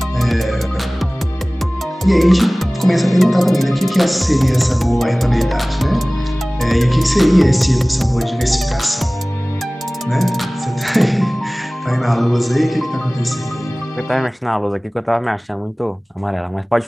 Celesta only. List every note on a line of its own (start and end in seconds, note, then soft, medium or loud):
0.01 0.20 C6 medium
0.21 0.50 D#6 medium
0.51 0.70 D#6 medium
0.71 0.99 D#6 medium
1.02 1.58 D6 medium
1.61 1.80 C6 medium
1.81 2.09 A#5 medium
2.11 2.30 C6 medium
2.31 2.59 D6 medium
2.61 3.17 D#6 medium
3.22 3.40 C6 medium
3.41 3.69 D#6 medium
3.71 3.90 D#6 medium
3.91 4.19 D#6 medium
4.21 4.59 C6 medium
4.61 4.80 C6 medium
4.81 5.00 G#5 medium
5.01 5.29 G5 medium
5.31 5.50 G#5 medium
5.51 5.79 A#5 medium
5.81 6.38 C6 medium
6.41 6.60 G#5 medium
6.61 6.89 C6 medium
6.91 7.10 C6 medium
7.11 7.39 C6 medium
7.41 7.97 G#5 medium
8.01 8.20 G5 medium
8.21 8.49 F5 medium
8.51 8.70 G5 medium
8.72 9.00 G#5 medium
9.01 9.58 A#5 medium
9.61 9.80 G5 medium
9.81 10.09 A#5 medium
10.11 10.30 A#5 medium
10.31 10.59 A#5 medium
10.61 10.99 G5 medium
11.01 11.20 G5 medium
11.21 11.40 C6 medium
11.41 11.69 A#5 medium
11.71 11.90 C6 medium
11.91 12.19 D6 medium
12.21 12.77 D#6 medium
12.81 13.00 C6 medium
13.01 13.29 D#6 medium
13.31 13.50 D#6 medium
13.51 13.79 D#6 medium
13.81 14.28 D6 medium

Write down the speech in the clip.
É, e aí a gente começa a perguntar também, né? O que, que é, seria essa boa rentabilidade, né? E o que, que seria esse, essa boa diversificação, né? Você está aí, tá aí na luz aí, o que está acontecendo aí? Eu estava mexendo na luz aqui que eu estava me achando muito amarela, mas pode